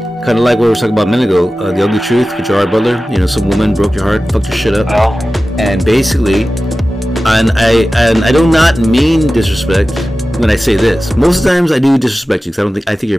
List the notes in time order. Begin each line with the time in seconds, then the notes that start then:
Already playing: E3 E4 G4 B4 D5 F#5
1.07 G5
3.16 B1 C#3 B3, kick
3.32 E3 C#5
3.38 open hi-hat
3.49 F#3, snare, low bongo, shaker
3.75 shaker
3.80 A4, kick, open hi-hat, low bongo
3.98 shaker
4.29 kick, open hi-hat, shaker
4.44 shaker
4.52 snare
4.75 open hi-hat
4.89 low bongo, shaker
4.98 kick
5.21 open hi-hat
5.35 kick, snare, low bongo, shaker
5.58 shaker
5.66 open hi-hat, low bongo
5.80 kick, shaker
5.89 F#3
6.11 kick, open hi-hat, shaker
6.26 open hi-hat, low bongo, shaker
6.34 snare
6.57 open hi-hat
6.71 low bongo, shaker
6.79 kick
7.02 open hi-hat
7.16 snare, low bongo, shaker
7.39 shaker
7.47 kick, open hi-hat, low bongo
7.62 shaker
7.93 kick, open hi-hat, shaker
8.07 shaker
8.16 snare
8.38 open hi-hat
8.52 low bongo, shaker
8.61 kick
8.75 shaker
8.84 open hi-hat
8.98 kick, snare, low bongo, shaker
9.21 shaker
9.29 open hi-hat, low bongo
9.43 kick, shaker
9.52 D3
9.74 kick, open hi-hat, shaker
9.89 open hi-hat, low bongo, shaker
9.97 snare
10.19 open hi-hat
10.34 low bongo, shaker
10.42 A1 A3, kick
10.64 G4, open hi-hat
10.79 snare, low bongo, shaker
10.87 B4
11.02 shaker
11.11 kick, open hi-hat, low bongo
11.25 shaker
11.33 C#3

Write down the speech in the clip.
Kind of like what we were talking about a minute ago, uh, the ugly truth with Gerard Butler. You know, some woman broke your heart, fucked your shit up. Well. And basically and i and i do not mean disrespect when i say this. Most of the times i do disrespect you because i don't think i think you're